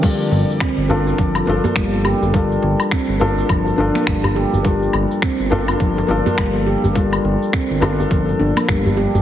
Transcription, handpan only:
X:1
M:4/4
L:1/16
Q:"Swing 16ths" 1/4=104
K:Gm
V:1 name="Handpan"
G,4 C z3 F, z D B, G, z G z | G,4 C z3 F, z D B, G, z G z | G,4 C z3 F, z D B, G, z G z | G,4 C z3 F, z D B, G, z G z |]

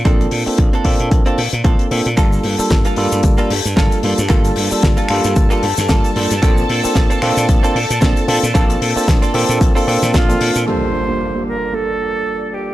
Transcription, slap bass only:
X:1
M:4/4
L:1/16
Q:"Swing 16ths" 1/4=113
K:Gm
V:1 name="Slap bass" clef=bass
B,,, z B,, z B,,, z B,, B,, B,,, z B,, B,, B,,, z B,, B,, | G,,, z G,, z G,,, z G,, G,, G,,, z G,, G,, G,,, z G,, G,, | G,,, z G,, z G,,, z G,, G,, G,,, z G,, G,, G,,, z G,, G,, | B,,, z B,, z B,,, z B,, B,, B,,, z B,, B,, B,,, z B,, B,, |
B,,, z B,, z B,,, z B,, B,, B,,, z B,, B,, B,,, z B,, B,, | z16 |]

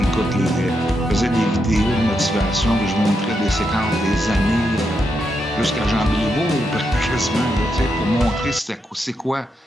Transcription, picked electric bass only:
X:1
M:4/4
L:1/16
Q:1/4=139
K:E
V:1 name="Picked electric bass" clef=bass
E,,8 E,8 | =G,,6 =G,2 G,8 | E,,6 E,, z E,,6 =D,,2 | =D,,6 =D,2 D,8 |
E,,6 E,, z E,,4 z4 |]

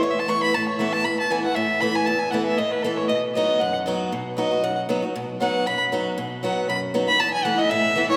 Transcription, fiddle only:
X:1
M:4/4
L:1/8
Q:"Swing" 1/4=234
K:Bmix
V:1 name="Fiddle"
(3c e a c' b a c e a | b a g f e2 b g | a g f e d B A c | d z d2 f z3 |
z2 d2 f z3 | z2 f2 b z3 | z2 f2 b z2 b | a g f d e3 c |]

